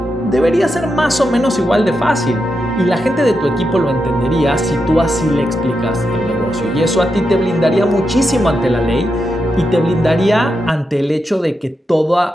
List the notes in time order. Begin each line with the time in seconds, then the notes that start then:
Already playing: A#1 A#2 F#3 A#3 C4 A#4 C5 A#5
0.03 F#4
0.49 F4
0.97 F#4
3.32 G#4
3.78 A#4
4.49 A#4
5.18 C5
5.67 C5
6.12 G#5
6.60 A#4
7.55 F#4
8.51 F4
9.43 F#4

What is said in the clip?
debería ser más o menos igual de fácil. Y la gente de tu equipo lo entendería si tú así le explicas el negocio. Y eso a ti te blindaría muchísimo ante la ley y te blindaría ante el hecho de que todo